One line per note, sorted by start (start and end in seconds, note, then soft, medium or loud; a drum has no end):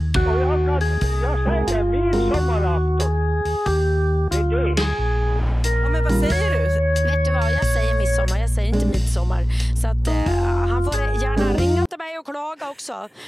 0.00 0.98 D#2 medium
0.14 0.77 F#4 loud
0.14 kick medium
0.14 ride medium
0.81 1.70 G#4 medium
0.81 open hi-hat soft
1.01 1.63 C2 medium
1.01 kick soft
1.01 open hi-hat soft
1.46 1.65 G#3 soft
1.46 1.66 C4 soft
1.46 1.65 F#4 medium
1.46 1.66 A#4 medium
1.67 2.29 G1 medium
1.67 2.35 F4 medium
1.67 closed hi-hat soft
2.13 2.31 G#3 soft
2.13 2.32 C4 medium
2.13 2.32 F#4 medium
2.13 2.32 A#4 medium
2.13 open hi-hat soft
2.33 3.41 D#2 medium
2.33 3.01 F#4 medium
2.33 kick soft
2.33 open hi-hat soft
3.00 3.68 G#4 medium
3.00 closed hi-hat soft
3.45 3.55 D#2 soft
3.45 open hi-hat soft
3.66 4.28 D#2 medium
3.66 4.28 G4 medium
3.66 kick soft
3.66 open hi-hat soft
4.31 4.94 D2 medium
4.31 4.73 F4 medium
4.31 closed hi-hat soft
4.77 5.39 G#4 medium
4.77 snare medium
4.77 ride medium
4.98 6.26 A#1 medium
5.64 6.32 A#4 medium
5.64 closed hi-hat medium
6.09 6.28 D#3 medium
6.09 6.28 G3 medium
6.09 6.28 C#4 medium
6.09 6.28 F4 medium
6.09 open hi-hat soft
6.30 7.58 D#2 medium
6.30 8.25 C#5 loud
6.30 kick soft
6.30 open hi-hat soft
6.96 closed hi-hat soft
7.41 open hi-hat soft
7.62 8.90 A#1 medium
7.62 kick soft
7.62 open hi-hat soft
8.28 closed hi-hat soft
8.73 8.91 G#3 medium
8.73 8.92 C4 soft
8.73 8.92 D4 medium
8.73 open hi-hat soft
8.94 10.22 A#1 medium
8.94 kick soft
8.94 open hi-hat soft
9.60 closed hi-hat soft
10.05 10.27 D#4 medium
10.05 open hi-hat soft
10.26 10.88 F1 medium
10.26 10.89 F4 medium
10.26 kick soft
10.26 open hi-hat soft
10.92 11.54 G#1 medium
10.92 11.39 G#4 medium
10.92 closed hi-hat soft
11.37 11.56 G#3 medium
11.37 11.56 C4 medium
11.37 11.56 D4 medium
11.37 11.55 G4 medium
11.37 open hi-hat soft
11.54 11.58 D#4 medium
11.54 kick soft
11.54 open hi-hat soft
11.58 11.86 F2 medium
11.58 11.86 F4 medium